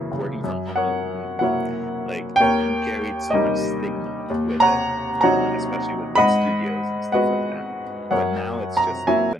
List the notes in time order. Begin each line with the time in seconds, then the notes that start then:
Already playing: F#2 C#3 E3 A#3 C#5 A#5
0.12 C#3
0.44 F#2
0.76 A#4 C#5 F#5
1.39 F#3 A#3 E4 A#4 F#5
1.43 C#5
2.36 D#2 G5
2.41 A#4 C#5
3.31 G3 C#4 D#5
3.35 D#4 G4 A#4
4.30 D#2
4.60 C#5 F#5 A#5
5.21 F#3 C#4 D#4 C#5 F#5 A#5
6.15 G#2 D#5 F#5 B5
7.12 G#3 B3 F#4 B4 D#5 F#5
8.11 F#2 A#4 C#5 F#5
8.77 A#5
9.07 F#3 A#3 E4 C#5 E5 G#5